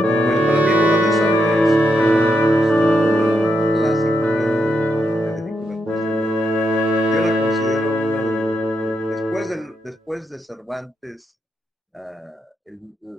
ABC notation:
X:1
M:4/4
L:1/16
Q:1/4=38
K:A
V:1 name="Flute"
d12- d2 z2 | c16 |]
V:2 name="Oboe"
c2 B2 c2 B2 d2 e2 B2 z2 | E16 |]
V:3 name="Clarinet"
F4 E4 D2 z6 | A,16 |]
V:4 name="French horn" clef=bass
B,, D, E, G, E, D, B,, D, E, G, E, D, B,, D, E, G, | A,16 |]
V:5 name="Bassoon" clef=bass
A,,12- A,,2 z2 | A,,16 |]